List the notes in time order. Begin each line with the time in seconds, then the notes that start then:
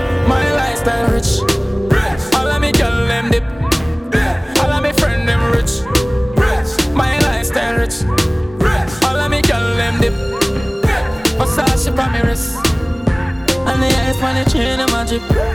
Already playing: A1 D3 A3 C4 D4 F#4
0.00 F#4 B4
0.09 C5
0.23 F#1, kick, closed hi-hat
0.40 snare, clap, closed hi-hat
0.65 closed hi-hat
0.83 F#1, closed hi-hat
1.08 closed hi-hat
1.23 G1 G3 F#4 A4 B4, kick, closed hi-hat
1.29 B4
1.67 closed hi-hat
1.92 A1, kick, closed hi-hat
2.10 snare, clap, closed hi-hat
2.50 G1 G3 F#4 A4, kick, closed hi-hat
2.55 D5
2.77 closed hi-hat
2.94 C2 D3 C4 E4, closed hi-hat
3.16 closed hi-hat
3.35 C4 B4 D5, closed hi-hat
3.41 E5
3.61 kick, closed hi-hat
3.78 snare, clap, closed hi-hat
4.03 closed hi-hat
4.19 C4 B4, closed hi-hat
4.23 D5 E5
4.46 closed hi-hat
4.61 A1 E3 A3 E4 G4, kick, closed hi-hat
4.67 C5
5.05 closed hi-hat
5.30 C2, kick, closed hi-hat
5.48 snare, clap, closed hi-hat
5.86 A3 A#4, closed hi-hat
5.90 B1 E4 G4 B4, kick
5.95 B4
6.15 closed hi-hat
6.32 A1 D3 F#4 C5, closed hi-hat
6.54 closed hi-hat
6.73 D4 F#4, closed hi-hat
6.79 C5
6.99 F#1, kick, closed hi-hat
7.16 D5, snare, clap, closed hi-hat
7.41 closed hi-hat
7.58 F#1 A4, closed hi-hat
7.83 closed hi-hat
7.98 G1 B2 G3 A3 F#4 A4, kick, closed hi-hat
8.04 B4
8.25 closed hi-hat
8.43 closed hi-hat
8.68 A1, kick, closed hi-hat
8.86 snare, clap, closed hi-hat
9.25 G1 G3 F#4, kick, closed hi-hat
9.30 A4 D5
9.53 closed hi-hat
9.70 A1 C3, closed hi-hat
9.92 snare, closed hi-hat
10.10 A3 G4 B4, closed hi-hat
10.16 C5
10.36 closed hi-hat
10.54 snare, clap, closed hi-hat
10.79 closed hi-hat
10.93 A3 B4, closed hi-hat
10.97 G4 B4 C5 D5
11.22 closed hi-hat
11.37 A1 A3 E4, kick, closed hi-hat
11.41 G4 B4
11.49 C4
11.81 closed hi-hat
12.06 kick, closed hi-hat
12.24 snare, clap, closed hi-hat
12.64 A3 E4, kick, closed hi-hat
12.68 G4 A4 C5
12.91 G1, closed hi-hat
13.09 A1, closed hi-hat
13.30 closed hi-hat
13.46 D4 D5, closed hi-hat
13.51 F#4 B4 C5
13.61 C4
13.74 kick, closed hi-hat
13.88 A#4, closed hi-hat
13.94 B4, snare, clap
14.17 closed hi-hat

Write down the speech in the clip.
My lifestyle rich. All of me girl them dip. All of me friend them rich. My lifestyle rich. All of me girl them dip. Versace on me wrist. And the ice on the chain of my drip.